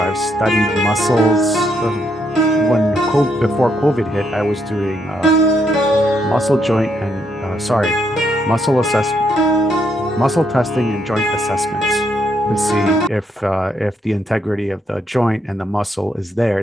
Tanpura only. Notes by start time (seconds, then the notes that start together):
Already playing: C#2 G#2 C#3
0.32 C#2
0.96 G#2
1.59 C#3
2.21 C#3
2.84 C#2
3.44 G#2
4.06 C#3
4.67 C#3
5.30 C#2
5.92 G#2
6.53 C#3
7.16 C#3
7.51 G#2
8.11 C#3
8.73 C#3
9.36 C#2
9.97 G#2
10.60 C#3
11.22 C#3
11.83 C#2
12.45 G#2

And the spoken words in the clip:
I've studied muscles uh, when COVID, before COVID hit, I was doing uh muscle joint and uh sorry, muscle assess muscle testing and joint assessments to see if uh, if the integrity of the joint and the muscle is there